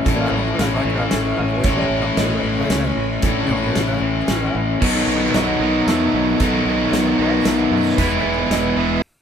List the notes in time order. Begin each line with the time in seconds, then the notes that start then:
Already playing: E3 C#4 C#5 G#5 A5
0.05 A1 A2 E3 A3 C#4 E4 A4, kick, closed hi-hat
0.32 A1 C#5
0.59 A1, snare, closed hi-hat
0.85 A1 E3 C#5
1.11 A1 C#4, snare, closed hi-hat
1.38 A1 E3 F#5
1.63 A1 A2 E3 A3 C#4 E4 A4 C#5 B5, kick, closed hi-hat
1.90 A1
2.17 A1 D#5, snare, closed hi-hat
2.43 A1 E3
2.70 C#2 C#4 E5, snare, closed hi-hat
2.97 A1 E3
3.22 A1 A2 E3 A3 C#4 E4 A4, kick, closed hi-hat
3.49 A1 C#5
3.75 A1, snare, closed hi-hat
4.00 A1 E3 C#5
4.28 A1 C#4, snare, closed hi-hat
4.55 A1 E3 F#5
4.80 B1 B2 D#3 F#3 B3 D#4 A4 B4 F#5 A5, kick, crash
5.07 B1
5.34 B1 F#3 D#5, snare, closed hi-hat
5.60 B1 B2 D#3 F#3 B3 D#4
5.87 E2 A3 E6, snare, closed hi-hat
6.13 B1 B2
6.39 B1 B2 D#3 F#3 B3 D#4 A4, kick, closed hi-hat
6.65 B1 B4
6.92 B1 F#3, snare, closed hi-hat
7.18 B1 B2 D#3 F#3 B3 D#4 B4
7.45 B1 A3, snare, closed hi-hat
7.71 F#2 B2 F#5
7.97 E1 E3 G#3 B3 E4 B4 G#5 D#6, kick, closed hi-hat
8.25 E1
8.50 E1 G#3 D#5, snare, closed hi-hat
8.76 E1 E3 G#3 B3 E4